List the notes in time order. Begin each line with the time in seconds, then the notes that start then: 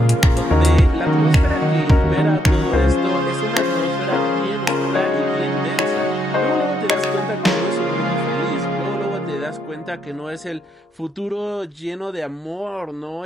Already playing: A#2 C#3 F3 G#3 A#3 F4
0.09 closed hi-hat
0.23 A#2 C#4 F4 G#4 A#4, finger snap, kick
0.37 closed hi-hat
0.50 D#2 F#3 C#4 D#4 F#4 A#4
0.65 closed hi-hat
0.78 kick
1.06 D#3
1.34 D#2 C#4 D#4 F#4 A#4, finger snap, kick
1.62 D#3
1.89 D#2 C#4 D#4 F#4 A#4, kick
2.03 D#2
2.17 D#3
2.45 D#3 C#4 D#4 F#4 A#4, finger snap, kick
2.73 C#2 C#3 F3 G#3 C#4 F4 G#4 C5
3.56 C#4 F4 G#4 C5, finger snap
4.12 C#4 F4 G#4 A#4
4.67 C#4 F4 G#4 A#4, finger snap
4.95 F#3 D#4 F#4 G#4 C#5
5.78 D#4 F#4 G#4 C#5, finger snap
6.34 D#4 F#4 G#4 C5
6.89 D#4 F#4 G#4 C#5 D#5, finger snap
7.04 finger snap
7.17 G#5
7.43 C#3 F3 G#3 A#3 F4 G#4 A#4, snare
7.47 C#5